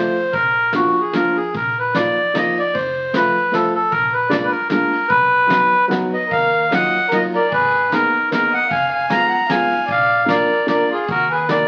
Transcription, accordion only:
0.00 0.34 C5 medium
0.32 0.74 A#4 medium
0.75 1.02 F#4 medium
1.01 1.14 G#4 medium
1.14 1.37 A#4 medium
1.36 1.55 G#4 medium
1.56 1.78 A#4 medium
1.79 1.96 B4 medium
1.95 2.36 D5 medium
2.37 2.58 D#5 medium
2.59 2.76 D5 medium
2.74 3.15 C5 medium
3.15 3.55 B4 medium
3.54 3.74 A4 medium
3.75 3.93 A4 medium
3.91 4.14 A#4 medium
4.13 4.31 B4 medium
4.29 4.47 D5 medium
4.44 4.51 B4 soft
4.51 4.68 A#4 medium
4.69 5.11 A#4 medium
5.08 5.85 B4 loud
6.13 6.32 D#5 medium
6.32 6.73 F5 loud
6.74 7.14 F#5 loud
7.13 7.23 D#5 medium
7.35 7.53 D5 medium
7.53 7.93 B4 medium
7.93 8.29 A#4 medium
8.31 8.53 A#4 medium
8.54 8.71 F#5 loud
8.72 8.93 G#5 medium
8.95 9.12 G#5 medium
9.11 9.32 A#5 loud
9.34 9.51 A#5 medium
9.50 9.90 G#5 loud
9.91 10.30 F5 loud
10.28 10.67 D5 medium
10.69 10.91 D5 medium
10.92 11.10 G#4 medium
11.10 11.32 A#4 medium
11.30 11.49 B4 medium
11.50 11.67 D5 medium

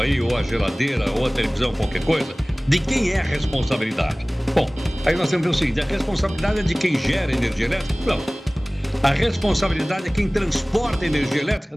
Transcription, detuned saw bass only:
0.11 0.28 F2 medium
0.30 0.57 F1 loud
0.97 1.05 G1 medium
1.06 1.43 D#1 medium
1.44 1.81 F1 medium
1.82 2.10 D#1 medium
2.49 3.14 F1 medium
3.16 3.33 D#2 medium
3.34 3.61 D#1 medium
4.01 4.09 F1 medium
4.10 4.84 A#1 medium
4.86 5.13 D#1 loud
5.53 6.17 F1 medium
6.19 6.36 D#2 medium
6.38 6.65 D#1 loud
7.05 7.13 F1 medium
7.14 7.51 A#1 medium
7.52 7.88 D#1 medium
7.90 8.17 F1 loud
8.56 9.21 G1 medium
9.23 9.40 F2 medium
9.42 9.69 F1 loud
10.08 10.17 G1 medium
10.17 10.92 D#1 medium
10.93 11.21 F1 medium

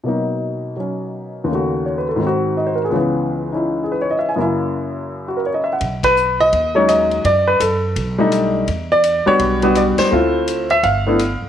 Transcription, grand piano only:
0.04 1.49 B2 soft
0.04 0.75 F#3 soft
0.04 1.50 A#3 soft
0.08 1.51 D#4 medium
0.77 1.49 F#3 soft
0.77 1.51 C#4 soft
1.44 2.19 D#2 soft
1.44 2.21 C#3 soft
1.51 2.22 A3 soft
1.51 2.24 F#4 medium
1.86 2.07 C#5 soft
1.98 2.16 B4 soft
2.09 2.27 A4 soft
2.16 2.91 G#2 medium
2.16 2.92 D#3 soft
2.23 2.94 C4 soft
2.27 2.96 F#4 medium
2.57 2.73 D#5 soft
2.67 2.81 C5 soft
2.75 2.87 A#4 soft
2.85 2.97 G#4 soft
2.90 4.36 C#2 medium
2.90 4.35 C#3 medium
2.90 4.37 B3 soft
2.95 4.38 E3 medium
3.52 4.37 C#4 soft
3.52 4.37 D#4 soft
3.52 4.38 E4 soft
3.84 3.95 G#4 soft
3.92 4.04 B4 soft
4.01 4.17 C#5 medium
4.11 4.25 D#5 medium
4.19 4.31 E5 medium
4.29 4.41 G#5 soft
4.36 5.80 F#2 medium
4.36 5.81 C#3 soft
4.36 5.82 A#3 soft
4.40 5.82 E4 medium
5.28 5.39 F#4 soft
5.37 5.49 A#4 soft
5.46 5.61 C#5 soft
5.54 5.69 D#5 soft
5.64 5.75 E5 soft
5.73 5.85 F#5 soft
6.04 6.37 B4 loud
6.40 6.77 D#5 loud
6.75 7.22 F#3 medium
6.75 7.22 G#3 medium
6.75 7.22 C#4 medium
6.75 7.23 D#4 medium
6.75 6.88 C#5 medium
6.89 7.22 D#5 medium
7.25 7.46 D5 medium
7.48 7.61 B4 medium
7.60 8.51 A4 medium
8.18 8.65 G3 medium
8.18 8.66 A3 medium
8.18 8.66 D4 medium
8.18 8.66 D#4 medium
8.92 9.28 D5 loud
9.26 9.60 G3 medium
9.26 9.60 B3 medium
9.26 9.60 D4 medium
9.26 9.61 F#4 medium
9.26 9.60 C#5 loud
9.63 10.09 G3 medium
9.63 10.10 B3 medium
9.63 10.10 D4 medium
9.63 10.10 F#4 medium
9.63 9.77 B4 medium
9.77 9.82 D5 medium
9.99 10.72 C5 medium
10.11 10.65 A3 medium
10.11 10.65 C4 medium
10.11 10.66 E4 medium
10.11 10.66 F4 medium
10.71 10.84 E5 medium
10.83 11.38 F5 medium
11.07 11.18 A3 medium
11.07 11.18 B3 medium
11.07 11.19 D4 medium
11.07 11.19 E4 medium

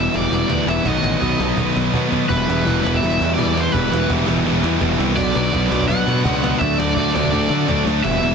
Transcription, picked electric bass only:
0.14 0.26 E1 medium
0.30 0.43 E1 medium
0.50 0.62 D2 medium
0.66 0.78 E1 medium
0.85 0.97 B1 loud
1.03 1.15 A1 medium
1.22 1.33 B1 medium
1.39 1.51 B1 medium
1.57 1.69 B1 medium
1.76 1.87 B1 medium
1.94 2.05 B2 medium
2.12 2.24 B2 medium
2.30 2.44 E1 loud
2.48 2.62 E1 medium
2.67 2.81 E1 loud
2.85 2.99 E1 medium
3.03 3.17 E1 medium
3.21 3.35 E2 loud
3.39 3.67 E2 medium
3.74 3.88 E1 loud
3.92 4.06 E1 medium
4.10 4.24 E1 loud
4.28 4.42 E1 medium
4.46 4.60 E1 medium
4.63 4.78 E2 medium
4.81 4.95 E1 medium
4.99 5.18 C2 loud
5.18 5.32 B1 loud
5.36 5.50 B1 medium
5.53 5.68 B1 loud
5.71 5.85 B1 medium
5.89 6.03 B1 medium
6.07 6.21 B2 loud
6.25 6.54 C#2 medium
6.61 6.75 D2 loud
6.78 6.93 D2 medium
6.96 7.11 D2 medium
7.15 7.29 D2 medium
7.32 7.47 D2 medium
7.50 7.64 D3 medium
7.69 7.83 D2 medium
7.85 8.00 D2 loud
8.05 8.19 E1 loud
8.22 8.35 E1 medium

